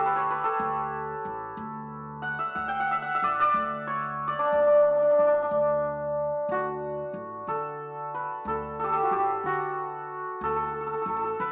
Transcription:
Already playing: upright bass D2, santur E4 G4 A4
0.06 santur B4
0.16 santur C#5
0.30 santur B4
0.44 santur A4
0.59 upright bass D2
1.25 upright bass A1
1.57 upright bass D2
2.22 santur F#5
2.39 santur E5
2.55 upright bass D2, santur F#5
2.68 santur G5
2.80 santur F#5
2.91 santur E5
3.02 santur F#5
3.15 santur E5
3.22 upright bass A1, santur D5
3.40 santur D5
3.54 upright bass D2
3.87 santur C#5
4.28 santur D5
4.39 santur D4
4.45 santur D4
4.51 upright bass D2, santur D4
4.59 santur D4
4.67 santur D4
4.74 santur D4
4.82 santur D4
4.91 santur D4
4.96 santur D4
5.02 santur D4
5.11 santur D4
5.18 upright bass A1, santur D4
5.27 santur D4
5.42 santur D4
5.51 upright bass D2
6.49 upright bass D2, santur F#4
7.14 upright bass A1
7.47 upright bass D3, santur A4
8.14 santur B4
8.45 upright bass D2, santur A4
8.79 santur A4
8.84 santur G4
8.92 santur A4
9.03 santur F#4
9.11 upright bass A1, santur G4
9.44 upright bass D3, santur F#4
10.41 upright bass D2, santur A4
10.49 santur A4
10.56 santur A4
10.63 santur A4
10.73 santur A4
10.81 santur A4
10.87 santur A4
10.94 santur A4
11.02 upright bass A1, santur A4
11.08 santur A4
11.16 santur A4
11.24 santur A4
11.39 upright bass D3, santur B4

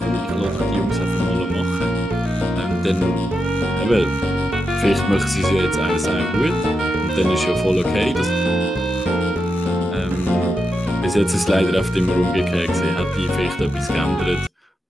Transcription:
Already playing: fingered electric bass A#1, alto saxophone A#3
0.00 upright piano C#4 F4 A#4
0.14 high timbale, short guiro
0.29 fingered electric bass F2, high conga, low timbale, long guiro
0.44 fingered electric bass F1, low timbale
0.59 fingered electric bass G#1, upright piano C#4 F4 A#4, high conga, low timbale, short guiro
0.74 fingered electric bass A#1, low timbale, short guiro
0.89 fingered electric bass A#1, clarinet C#4, alto saxophone A#4, cowbell, long guiro
1.19 upright piano C#4 F4 A#4, cowbell, high conga, short guiro
1.35 high conga, short guiro
1.50 fingered electric bass F2, clarinet C#4, alto saxophone A#4, cowbell, long guiro
1.80 fingered electric bass A#1, upright piano C#4 F4 A#4, cowbell, high conga, short guiro
1.95 short guiro
2.11 fingered electric bass A#1, clarinet A#3, alto saxophone F4, cowbell, long guiro
2.26 clarinet A#3, alto saxophone D#4
2.40 upright piano C#4 F4 A#4, cowbell, high conga, short guiro
2.56 clarinet A#3, alto saxophone F4, low conga, short guiro
2.71 fingered electric bass F2, cowbell, long guiro
3.01 fingered electric bass A#1, upright piano C#4 F4 A#4, cowbell, high conga, low conga, low timbale, short guiro
3.16 short guiro
3.31 fingered electric bass F#1, clarinet C#4, alto saxophone A#4, cowbell, long guiro
3.61 upright piano C#4 F#4 A#4, cowbell, high conga, short guiro
3.77 high conga, short guiro
3.85 clarinet D#4, alto saxophone C5
3.91 fingered electric bass C#2, clarinet C#4, alto saxophone A#4, cowbell, long guiro
4.22 fingered electric bass F#1, upright piano C#4 F#4 A#4, cowbell, high conga, short guiro
4.37 short guiro
4.52 fingered electric bass F#1, clarinet A#3, alto saxophone F#4, cowbell, long guiro
4.68 clarinet A#3, alto saxophone F4
4.82 upright piano C#4 F#4 A#4, cowbell, high conga, short guiro
4.98 clarinet A#3, alto saxophone F#4, high conga, low conga, short guiro
5.13 fingered electric bass C#2, cowbell, long guiro
5.43 fingered electric bass F#1, upright piano C#4 F#4 A#4, clarinet F#4, alto saxophone C#5, cowbell, high conga, low conga, short guiro
5.58 clarinet D#4, alto saxophone A#4, short guiro
5.73 fingered electric bass D#2, cowbell, long guiro
5.89 clarinet C4, alto saxophone A4
6.03 upright piano D#4 F#4 A#4, clarinet D#4, alto saxophone A#4, cowbell, high conga, short guiro
6.18 clarinet A#3, alto saxophone F#4, high conga, short guiro
6.34 fingered electric bass A#1, clarinet D#4, alto saxophone A#4, cowbell, long guiro
6.49 clarinet C4, alto saxophone A4
6.63 fingered electric bass D#2, upright piano D#4 F#4 A#4, clarinet D#4, alto saxophone A4, cowbell, high conga, short guiro
6.79 clarinet D#4, alto saxophone A#4, short guiro
6.94 fingered electric bass D#2, cowbell, long guiro
7.09 clarinet D#4, alto saxophone C5
7.24 upright piano D#4 F#4 A#4, clarinet F#4, alto saxophone C#5, cowbell, high conga, short guiro
7.39 clarinet F#4, alto saxophone D#5, short guiro
7.55 fingered electric bass A#1, cowbell, long guiro
7.84 fingered electric bass D#2, upright piano D#4 F#4 A#4, cowbell, high conga, low conga, short guiro
8.00 short guiro
8.15 fingered electric bass F2, clarinet D#4, alto saxophone C5, cowbell, long guiro
8.45 upright piano C4 F4 A4, cowbell, high conga, short guiro
8.60 short guiro
8.75 fingered electric bass C2, clarinet D#4, alto saxophone C5, cowbell, long guiro
9.05 fingered electric bass F2, upright piano C4 F4 A4, clarinet D#4, alto saxophone A#4, cowbell, high conga, low timbale, short guiro
9.21 short guiro
9.36 fingered electric bass F2, clarinet C4, alto saxophone A4, cowbell, long guiro
9.65 upright piano C4 F4 A4, cowbell, high conga, short guiro
9.81 high conga, short guiro
9.96 fingered electric bass C2, cowbell, long guiro
10.11 high timbale
10.26 fingered electric bass F2, upright piano C4 F4 A4 F5, cowbell, high conga, low conga, low timbale, short guiro
10.34 upright piano D#5
10.42 low timbale, short guiro
10.57 fingered electric bass A#1, alto saxophone D#5, cowbell, long guiro
10.72 alto saxophone C#5
10.87 upright piano C#4 F4 A#4, alto saxophone A#4, cowbell, high conga, short guiro
11.02 alto saxophone G#4, short guiro
11.17 fingered electric bass F2, alto saxophone A#4, cowbell, long guiro
11.32 alto saxophone G#4
11.47 fingered electric bass F2, upright piano C#4 F4 A#4, alto saxophone A#4, cowbell, high conga, short guiro
11.62 short guiro
11.77 fingered electric bass A#1, cowbell, long guiro
12.08 upright piano C#4 F4 A#4, cowbell, high conga, short guiro
12.23 alto saxophone F5, high conga, short guiro
12.38 fingered electric bass F2, alto saxophone D#5, cowbell, long guiro
12.53 alto saxophone C#5
12.68 fingered electric bass F2, upright piano C#4 F4 A#4, alto saxophone A#4, cowbell, high conga, low conga, low timbale, short guiro
12.83 short guiro
12.98 fingered electric bass F#1, alto saxophone C#5, cowbell, long guiro
13.14 alto saxophone A#4
13.28 upright piano C#4 F#4 A#4, alto saxophone F#4, cowbell, high conga, short guiro
13.44 alto saxophone F#4, short guiro
13.59 fingered electric bass C#2, cowbell, long guiro
13.74 alto saxophone F4
13.88 fingered electric bass C#2, upright piano C#4 F#4 A#4, alto saxophone F#4, cowbell, high conga, short guiro
14.04 alto saxophone G#4, short guiro
14.19 fingered electric bass F#1, alto saxophone F#4, cowbell, long guiro

